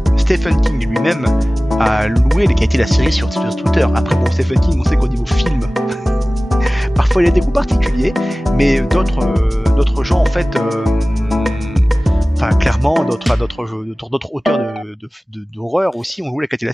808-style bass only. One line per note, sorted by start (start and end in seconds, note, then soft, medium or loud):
0.06 0.44 A1 loud
0.51 0.89 G1 medium
1.26 1.72 A1 loud
1.71 2.09 B1 medium
2.16 2.42 A1 medium
2.46 2.85 D2 loud
2.91 3.29 C#2 medium
3.66 4.04 D2 loud
4.11 4.49 E2 medium
4.56 4.82 D2 medium
4.86 5.25 G1 loud
5.31 5.70 F#1 medium
6.06 6.44 G1 medium
6.51 6.98 A1 medium
6.96 7.22 G1 medium
7.26 7.65 E1 loud
7.71 8.10 E1 loud
8.46 8.84 E1 loud
8.91 9.29 F#1 loud
9.36 9.62 E1 medium
9.66 10.04 A1 loud
10.11 10.49 G1 medium
10.86 11.32 A1 loud
11.31 11.69 B1 medium
11.76 12.02 A1 medium
12.06 12.45 D2 loud
12.51 12.89 C#2 loud